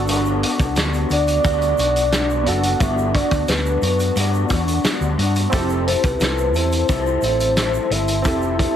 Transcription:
Already playing: fingered electric bass G1, synth keys B3 D4 F#4 A4
0.08 clean electric guitar G3 B3 D4 F#4, closed hi-hat, shaker
0.25 shaker
0.42 clean electric guitar B3 D4 F#4, closed hi-hat
0.59 fingered electric bass C2, kick, closed hi-hat, shaker
0.76 fingered electric bass D2, clean electric guitar G3 B3 D4 F#4, snare, closed hi-hat, shaker
0.94 closed hi-hat, shaker
1.10 fingered electric bass D2, clean electric guitar B3 D4 F#4, soft synth lead D5, closed hi-hat, shaker
1.28 closed hi-hat, shaker
1.44 fingered electric bass D2, clean electric guitar G3 B3 D4 F#4, kick, closed hi-hat, shaker
1.62 closed hi-hat, shaker
1.78 fingered electric bass B1, clean electric guitar B3 D4 F#4, closed hi-hat, shaker
1.96 closed hi-hat, shaker
2.12 clean electric guitar G3 B3 D4 F#4, snare, closed hi-hat, shaker
2.30 shaker
2.43 fingered electric bass F#1, synth keys B3 D4 F#4, clean electric guitar F#4, soft synth lead F#5, closed hi-hat
2.48 clean electric guitar B3 D4, synth keys A4
2.63 closed hi-hat, shaker
2.80 fingered electric bass G1, clean electric guitar G3 B3 D4 F#4, soft synth lead E5, kick, closed hi-hat, shaker
2.98 shaker
3.14 clean electric guitar B3 D4 F#4, soft synth lead D5, kick, closed hi-hat
3.31 fingered electric bass D2, kick, closed hi-hat, shaker
3.48 fingered electric bass D2, clean electric guitar G3 B3 D4 F#4, soft synth lead B4, snare, closed hi-hat, shaker
3.66 shaker
3.82 fingered electric bass F#2, clean electric guitar B3 D4 F#4, closed hi-hat, shaker
4.00 closed hi-hat, shaker
4.16 fingered electric bass G2, clean electric guitar G3 B3 D4 F#4, closed hi-hat, shaker
4.34 shaker
4.49 fingered electric bass E2, clean electric guitar B3 D4 F#4, kick, closed hi-hat, shaker
4.68 closed hi-hat, shaker
4.84 clean electric guitar G3 B3 D4 F#4, muted fingered electric bass stroke, snare, closed hi-hat, shaker
5.01 fingered electric bass D2, shaker
5.18 fingered electric bass G2, clean electric guitar B3 D4 F#4, closed hi-hat
5.35 closed hi-hat, shaker
5.50 fingered electric bass F1, clean electric guitar F3 C4 E4 A4, synth keys C4 E4 G4, kick, closed hi-hat, shaker
5.54 synth keys A4
5.69 shaker
5.86 clean electric guitar C4 E4 A4, soft synth lead C5, closed hi-hat
6.03 fingered electric bass C2, soft synth lead B4, kick, closed hi-hat, shaker
6.20 fingered electric bass C2, clean electric guitar F3 C4 E4 A4, snare, closed hi-hat, shaker
6.38 shaker
6.53 fingered electric bass E2, clean electric guitar C4 E4 A4, soft synth lead C5, closed hi-hat, shaker
6.72 closed hi-hat, shaker
6.89 fingered electric bass C2, clean electric guitar F3 C4 E4 A4, kick, closed hi-hat, shaker
7.06 shaker
7.22 fingered electric bass A1, clean electric guitar C4 E4 A4, closed hi-hat, shaker
7.40 closed hi-hat, shaker
7.56 clean electric guitar F3 C4 E4 A4, snare, closed hi-hat, shaker
7.74 shaker
7.90 fingered electric bass G1, clean electric guitar C4 E4 A4, soft synth lead E5, closed hi-hat
8.08 closed hi-hat, shaker
8.22 fingered electric bass F1, clean electric guitar F3 C4 E4 A4, synth keys C4 E4 G4, kick, closed hi-hat, shaker
8.27 synth keys A4
8.42 shaker
8.59 clean electric guitar C4 E4 A4, kick, closed hi-hat

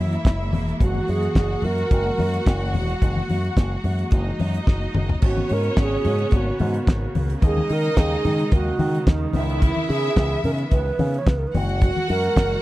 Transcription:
Already playing: fingered electric bass F#2, string section E3 G#3 A#3 E4, violin section E4 E5
0.13 closed hi-hat
0.25 fingered electric bass F#1, kick, snare, closed hi-hat
0.53 fingered electric bass E1, open hi-hat, muted conga, high conga, low conga
0.69 closed hi-hat
0.80 fingered electric bass F#1, string section F#4, violin section F#4 F#5, alto flute F#4, kick, closed hi-hat, muted conga, low conga
0.95 high conga
1.08 fingered electric bass F#2, alto flute G#4, open hi-hat
1.23 closed hi-hat
1.35 fingered electric bass F#1, alto flute G#4, kick, snare, closed hi-hat, muted conga
1.62 fingered electric bass F#2, alto flute A#4, open hi-hat, muted conga, low conga
1.78 closed hi-hat
1.91 fingered electric bass F#1, kick, closed hi-hat, muted conga
2.18 fingered electric bass F#2, open hi-hat, high conga
2.34 closed hi-hat
2.46 fingered electric bass F#1, kick, snare, closed hi-hat, muted conga
2.74 fingered electric bass E1, open hi-hat, high conga, low conga
2.90 closed hi-hat
3.02 fingered electric bass F#1, kick, closed hi-hat, low conga
3.16 high conga
3.29 fingered electric bass F#2, open hi-hat, muted conga, high conga
3.44 closed hi-hat
3.57 fingered electric bass F#1, kick, snare, closed hi-hat
3.84 fingered electric bass F#2, open hi-hat, muted conga, low conga
3.99 closed hi-hat
4.11 fingered electric bass F#1, violin section D#4 D#5, kick, closed hi-hat
4.40 fingered electric bass F#2, open hi-hat, high conga
4.54 closed hi-hat
4.67 fingered electric bass F#1, kick, snare, muted conga
4.95 fingered electric bass F#1, mid tom, muted conga, high conga, low conga
5.09 floor tom
5.22 fingered electric bass G#1, string section C#3 A#3 B3 F#4, violin section C#4 C#5, alto flute F#4, kick, crash, muted conga
5.37 high conga
5.49 fingered electric bass G#2, open hi-hat, muted conga
5.53 alto flute A#4
5.63 closed hi-hat
5.77 fingered electric bass G#1, kick, snare, closed hi-hat
5.81 alto flute G#4
6.05 fingered electric bass G#2, open hi-hat, muted conga, low conga
6.19 closed hi-hat
6.31 fingered electric bass G#1, kick, closed hi-hat, muted conga
6.37 alto flute F#4
6.59 fingered electric bass G#2, open hi-hat, high conga
6.74 closed hi-hat
6.87 fingered electric bass G#1, kick, snare, closed hi-hat, muted conga
7.15 fingered electric bass C#2, open hi-hat, muted conga, high conga, low conga
7.30 closed hi-hat
7.41 fingered electric bass D#2, string section D#3 G#3, violin section D#4 D#5, kick, closed hi-hat, muted conga
7.46 alto flute G#4
7.57 high conga
7.69 fingered electric bass D#3, alto flute A#4, open hi-hat, muted conga
7.84 closed hi-hat
7.97 fingered electric bass D#2, alto flute G#4, kick, snare, closed hi-hat, muted conga
8.25 fingered electric bass D#3, open hi-hat, muted conga, low conga
8.39 closed hi-hat
8.51 fingered electric bass D#2, alto flute F#4, kick, closed hi-hat, muted conga
8.79 fingered electric bass D#3, open hi-hat, high conga
8.94 closed hi-hat
9.07 fingered electric bass D#2, alto flute D#4, kick, snare, closed hi-hat
9.33 fingered electric bass C#2, string section E3 B3, violin section E4 E5, open hi-hat, muted conga, high conga, low conga
9.49 closed hi-hat
9.62 alto flute E4, kick, closed hi-hat, muted conga
9.76 high conga
9.89 fingered electric bass C#3, alto flute G#4, open hi-hat, muted conga
10.04 closed hi-hat
10.16 fingered electric bass C#2, kick, snare, closed hi-hat, muted conga
10.44 fingered electric bass C#3, alto flute A#4, open hi-hat, low conga
10.58 closed hi-hat
10.71 fingered electric bass C#2, alto flute B4, kick, closed hi-hat
10.99 fingered electric bass C#3, open hi-hat, muted conga, high conga
11.14 closed hi-hat
11.18 alto flute C#5
11.27 fingered electric bass C#2, alto flute B4, kick, snare, closed hi-hat, muted conga
11.38 alto flute A#4
11.47 alto flute B4
11.54 fingered electric bass F#1, string section E3 G#3 A#3 F#4, violin section F#4 F#5, open hi-hat, muted conga, high conga, low conga
11.69 closed hi-hat
11.81 alto flute F#4, kick, closed hi-hat, low conga
11.97 high conga
12.09 fingered electric bass F#2, alto flute A#4, open hi-hat
12.24 closed hi-hat
12.36 fingered electric bass F#1, kick, snare, closed hi-hat

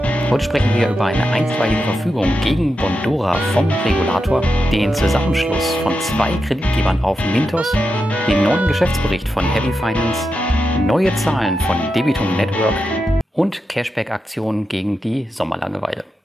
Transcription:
Already playing: tenor saxophone D4
0.04 upright bass B1, overdriven electric guitar B2 A3 D#4 G#4
0.41 upright bass E2
0.58 upright bass G#2, overdriven electric guitar B2 A3 D#4 G#4, tenor saxophone B3
0.79 tenor saxophone B3
0.96 tenor saxophone G3
1.13 overdriven electric guitar B2 A3 D#4 G#4, upright bass B2, tenor saxophone D#3
1.50 overdriven electric guitar B2 A3 D#4 G#4
1.59 overdriven electric guitar B2 A3 D#4 G#4
1.68 upright bass A2, overdriven electric guitar B2 A3 D#4 G#4
2.23 upright bass A1, overdriven electric guitar A2 G3 C#4 F#4
2.78 upright bass E2, overdriven electric guitar A2 G3 C#4 F#4
3.33 upright bass G2, overdriven electric guitar A2 G3 C#4 F#4, tenor saxophone B4
3.53 tenor saxophone G4
3.70 overdriven electric guitar A2 G3 C#4 F#4, tenor saxophone E4
3.79 overdriven electric guitar A2 G3 C#4 F#4
3.88 upright bass E2, overdriven electric guitar A2 G3 C#4 F#4, tenor saxophone G4
4.09 tenor saxophone B3
4.25 upright bass E2, tenor saxophone G3
4.43 upright bass E1, overdriven electric guitar E3 D4 G#4 C#5, tenor saxophone B3
4.64 tenor saxophone E3
4.81 upright bass A1, tenor saxophone D3
4.98 upright bass C#2, overdriven electric guitar E3 D4 G#4 C#5, tenor saxophone E3
5.19 tenor saxophone E3
5.53 upright bass E2, overdriven electric guitar E3 D4 G#4 C#5
5.90 overdriven electric guitar E3 D4 G#4 C#5
5.98 overdriven electric guitar E3 D4 G#4 C#5
6.08 upright bass D2, overdriven electric guitar E3 D4 G#4 C#5
6.62 upright bass B1, overdriven electric guitar B2 A3 D#4 G#4
7.18 upright bass F#2, overdriven electric guitar B2 A3 D#4 G#4
7.57 tenor saxophone B4
7.73 upright bass A2, overdriven electric guitar B2 A3 D#4 G#4, tenor saxophone D5
7.94 tenor saxophone A4
8.10 overdriven electric guitar B2 A3 D#4 G#4, tenor saxophone B4
8.20 overdriven electric guitar B2 A3 D#4 G#4
8.29 upright bass F#2, overdriven electric guitar B2 A3 D#4 G#4, tenor saxophone D5
8.50 tenor saxophone B4
8.66 upright bass F#2
8.84 upright bass E1, overdriven electric guitar E3 D4 G#4 C#5
9.22 upright bass A1
9.39 upright bass C#2, overdriven electric guitar E3 D4 G#4 C#5
9.44 clean electric guitar B4
9.80 clean electric guitar B4
9.95 upright bass E2, overdriven electric guitar E3 D4 G#4 C#5, clean electric guitar E4
10.32 overdriven electric guitar E3 D4 G#4 C#5
10.36 clean electric guitar B3
10.42 overdriven electric guitar E3 D4 G#4 C#5
10.49 upright bass D2, overdriven electric guitar E3 D4 G#4 C#5
10.53 clean electric guitar B3
11.04 upright bass A1, overdriven electric guitar A2 G3 C#4 F#4
11.45 clean electric guitar A5
11.60 upright bass E2, overdriven electric guitar A2 G3 C#4 F#4
11.64 clean electric guitar G5
11.80 clean electric guitar E5
11.98 clean electric guitar B4
12.15 upright bass G2, overdriven electric guitar A2 G3 C#4 F#4
12.52 overdriven electric guitar A2 G3 C#4 F#4, clean electric guitar A4
12.62 overdriven electric guitar A2 G3 C#4 F#4
12.70 upright bass E2, overdriven electric guitar A2 G3 C#4 F#4, clean electric guitar G4
12.90 clean electric guitar E4
13.07 upright bass F#1

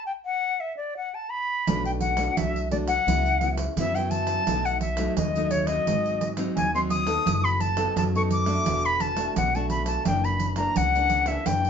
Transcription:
0.06 flute G5
0.25 flute F#5
0.60 flute E5
0.77 flute D5
0.97 flute F#5
1.15 flute A5
1.30 flute B5
1.67 upright bass B1, nylon-string guitar B2 A3 D4 F#4, pandeiro
1.85 flute G5, pandeiro
2.00 flute F#5, pandeiro
2.17 nylon-string guitar A3 D4 F#4, pandeiro
2.37 upright bass C2, nylon-string guitar F#3, flute E5, pandeiro
2.56 pandeiro
2.71 nylon-string guitar A3 D4 F#4, flute D5, pandeiro
2.87 flute F#5, pandeiro
3.07 upright bass C#2, nylon-string guitar C#3 F#3 B3 E4, pandeiro
3.26 pandeiro
3.41 nylon-string guitar F#3 B3 E4, pandeiro
3.57 pandeiro
3.77 upright bass F#2, nylon-string guitar C#3 F#3 B3 E4, flute E5, pandeiro
3.95 nylon-string guitar F#3 B3 E4, flute G5, pandeiro
4.11 flute A5, pandeiro
4.27 pandeiro
4.47 upright bass B1, nylon-string guitar B2 F#3 A3 D#4, pandeiro
4.65 flute F#5, pandeiro
4.81 flute E5, pandeiro
4.97 nylon-string guitar F#3 A3 D#4, pandeiro
5.17 upright bass D#2, nylon-string guitar F#2, flute D#5, pandeiro
5.35 nylon-string guitar F#3 A3 D#4, pandeiro
5.51 flute C#5, pandeiro
5.66 nylon-string guitar F#3 C4 D#4, flute D#5, pandeiro
5.87 upright bass G#1, nylon-string guitar G#2, pandeiro
6.06 pandeiro
6.21 pandeiro
6.37 nylon-string guitar F#3 C4 D#4, pandeiro
6.56 upright bass D#2, nylon-string guitar D#3, flute G#5, pandeiro
6.75 nylon-string guitar F#3 C4 D#4, flute C6, pandeiro
6.90 flute D#6, pandeiro
7.06 nylon-string guitar B3 D#4 A4, pandeiro
7.26 upright bass F#1, nylon-string guitar F#3, pandeiro
7.44 flute B5, pandeiro
7.60 flute A5, pandeiro
7.77 nylon-string guitar B3 D#4 A4, pandeiro
7.96 upright bass F#2, nylon-string guitar F#3, flute A5, pandeiro
8.15 nylon-string guitar B3 D#4 A4, flute C#6, pandeiro
8.31 flute D6, pandeiro
8.46 nylon-string guitar A3 D4 F#4, pandeiro
8.66 upright bass E1, nylon-string guitar E3, pandeiro
8.85 flute B5, pandeiro
9.00 flute A5, pandeiro
9.16 nylon-string guitar A3 D4 F#4, pandeiro
9.36 upright bass B1, nylon-string guitar B2, flute F#5, pandeiro
9.55 nylon-string guitar A3 D4 F#4, flute A5, pandeiro
9.70 flute B5, pandeiro
9.86 flute A5, pandeiro
10.05 upright bass F#1, nylon-string guitar F#2 E3 A#3 D4, flute G5, pandeiro
10.24 flute B5, pandeiro
10.40 pandeiro
10.56 nylon-string guitar E3 A#3 D4, flute A#5, pandeiro
10.76 upright bass C#2, nylon-string guitar C#3, flute F#5, pandeiro
10.95 nylon-string guitar E3 A#3 D4, pandeiro
11.10 pandeiro
11.26 nylon-string guitar E3 A#3 D4, flute E5, pandeiro
11.46 upright bass F#1, nylon-string guitar F#2 E3 A#3 D4, flute G5, pandeiro
11.65 pandeiro

